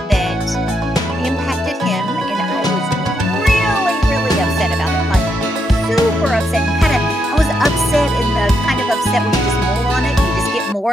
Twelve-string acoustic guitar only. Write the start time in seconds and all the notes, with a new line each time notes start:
Already playing: G#4
0.00 B3 E4
0.12 A3 C#4 E4 B4
0.54 C#4 E4 B4
0.67 A3 C#4 E4 B4
0.82 C#4 E4 B4
0.95 A3 C#4 E4 B4
1.36 C#4 E4 B4
1.51 A3 C#4 E4 B4
1.65 C#4 E4 B4
1.80 B2 D#3 F#3 C#4 D#4 B4
2.22 F#3 C#4 D#4 B4
2.36 F#3 C#4 B4
2.50 F#3 C#4 D#4 B4
2.64 B2 D#3 F#3 C#4 D#4 B4
3.05 F#3 C#4 D#4 B4
3.19 F#3 C#4 D#4 B4
3.33 F#3 C#4 D#4 B4
3.47 A2 E3 A3 C#4 E4 A4
3.75 A3 C#4 E4 A4
4.03 A3 C#4 E4 A4
4.32 A2 E3 A3 C#4 E4 A4
4.58 A3 C#4 E4 A4
4.86 A3 C#4 E4 A4
5.14 A2 E3 A3 C#4 E4 A4
5.42 A3 C#4 E4 A4
5.69 A3 C#4 E4 A4
5.98 A2 E3 A3 C#4 E4 A4
6.25 A3 C#4 E4 A4
6.53 A3 C#4 E4 A4
6.81 G#2 E3 G#3 B3 E4 G#4
7.08 G#3 B3 E4 G#4
7.36 G#3 B3 E4 G#4
7.64 G#2 E3 G#3 B3 E4 G#4
7.92 G#3 B3 E4 G#4
8.20 G#3 B3 E4 G#4
8.49 G#2 E3 G#3 B3 E4 G#4
8.77 G#3 B3 E4 G#4
9.04 G#3 B3 E4 G#4
9.32 G#2 E3 G#3 B3 E4 G#4
9.61 G#3 B3 E4 G#4
9.89 G#3 B3 E4 G#4
10.17 A2 E3 A3 C#4 E4 A4
10.46 A3 C#4 E4 A4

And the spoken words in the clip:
that impacted him and I was really really upset about it like super upset and kind of I was upset in the kind of upset where you just mull on it and you just get more